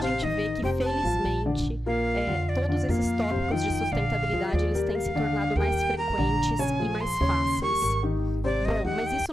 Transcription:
Already playing: A1
0.01 C3 C4 C5 F5
0.21 D#3 D#4 D#5
0.62 F1 C3 C4 C5 G5
0.85 A5
1.04 A1 F3 F4 F5
1.24 A#1
1.45 D3 D4 D5
1.86 A#2 A#3 A#4 F5
2.27 F2 D3 D4 F4
2.49 D5
2.68 D3 D4 F4
2.89 F2 A#2 A#3 A#4 F5
3.30 C3 C4 C5
3.51 D#3 D#4 F4 G5
3.92 A#1 D3 D4 D5 F5
4.33 D2 F3 F4 G#4
4.53 D#2 F3 F4 G#4 D5
4.74 G3 G4 A#4
4.95 F5
5.15 D3 D4 D5
5.56 D#2 G3 G4 A#4 G5
5.98 G3 G4 A#4 A#5
6.18 A#1 D3 D4 D5
6.59 C#3 C#4 C#5 G#5
6.79 F3 F4 G#4
7.01 C6
7.20 D#2 C#3 C#4 C#5
7.62 G3 G4 A#4 C#6
7.82 G#1 G3 G4 A#4
8.02 D#3 D#4 G4
8.44 C3 C4 C5 D5
8.65 D#5
8.85 D#2 D#3 D#4 G4 F#5
9.07 G5

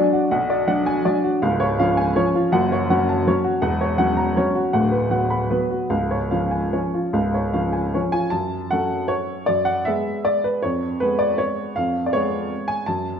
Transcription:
Already playing: F#3 D4 D5
0.13 F#4
0.31 B1 B2 F#5
0.50 D5
0.67 F#3 D4 F#5
0.86 G#5
1.05 F#3 D4 D5
1.24 F#4
1.42 C#1 C#2 F5
1.60 C#5
1.79 F3 C#4 F5
1.97 G#5
2.16 F3 C#4 C#5
2.35 F4
2.52 F#1 F#2 F#5
2.72 C#5
2.90 F#3 C#4 F#5
3.09 A5
3.28 F#3 C#4 C#5
3.44 F#4
3.62 E1 E2 F#5
3.81 C#5
3.98 F#3 C#4 F#5
4.17 A#5
4.37 F#3 C#4 C#5
4.55 F#4
4.73 D1 D2 F#5
4.91 B4
5.10 F#3 B3 F#5
5.30 B5
5.50 F#3 B3 B4
5.71 F#4
5.90 C#1 C#2 F5
6.11 C#5
6.31 F3 C#4 F5
6.51 G#5
6.73 F3 C#4 C#5
6.94 F4
7.13 C#1 C#2 F5
7.34 C#5
7.53 F3 C#4 F5
7.73 G#5
7.94 F3 C#4 C#5
8.12 F4 G#5
8.30 F#2 A5
8.71 F#3 C#4 A4 F#5
9.08 C#5
9.46 F#2 D5
9.65 F#5
9.85 G#3 B3 G#4 E5
10.25 D5
10.44 B4
10.62 F2 C#5
11.00 G#3 B3 G#4 B4
11.19 D5
11.38 C#5
11.76 F2 F5
12.06 D5
12.13 G#3 B3 G#4 C#5
12.68 G#5
12.86 F#2 A5

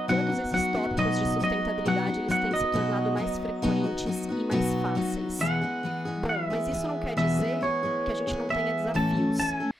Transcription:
0.08 B2 F#3 B3 D#4 F#4 F#5
0.30 B3 D#4 F#4
0.52 F#3 B3 D#4 F#4 F#5
0.75 B3 D#4 F#4
0.97 B2 F#3 B3 D#4 F#4 D#5
1.40 F#3 B3 D#4 F#4 D#5
1.85 B2 F#3 B3 D#4 F#4 F#5
2.07 B3 D#4 F#4
2.28 F#3 B3 D#4 F#4 F#5
2.51 B3 D#4 F#4 D#5
2.74 B2 F#3 B3 D#4 F#4
3.17 F#3 B3 D#4 F#4
3.62 B2 F#3 B3 D#4 F#4
3.84 B3 D#4 F#4
4.06 F#3 B3 D#4 F#4
4.29 B3 D#4 F#4
4.51 B2 F#3 B3 D#4 F#4
4.95 F#3 B3 D#4 F#4
5.39 E2 B2 E3 G#3 B3 G#4 F#5
5.62 E3 G#3 B3 G#4
5.83 E3 G#3 B3 G#4
6.05 E3 G#3 B3 G#4
6.29 E5
6.50 E3 G#3 B3 G#4
6.71 E3 G#3 B3 G#4
7.17 E2 B2 E3 G#3 B3 G#4 E5
7.38 E3 G#3 B3 G#4
7.61 E3 G#3 B3 G#4 C#5
7.83 E3 G#3 B3 G#4
8.27 E3 G#3 B3 G#4
8.49 E3 G#3 B3 G#4 E5
8.94 A2 E3 A3 C#4 A4 A5
9.15 A3 C#4 A4
9.37 E3 A3 C#4 A4 A5
9.51 G#5
9.60 A3 C#4 A4

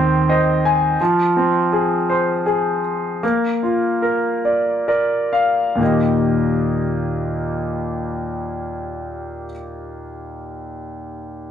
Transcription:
Already playing: D#2 D#3 C4 C5
0.29 C5 D#5
0.65 G#5
1.01 F3
1.37 C4
1.73 G#4
2.09 C5
2.46 G#4
3.23 A#3
3.63 F4
4.02 A#4
4.45 D5
4.88 A#4 D5
5.33 F5
5.75 D#2 A#2 D#3
5.80 A#3 G4 D#5

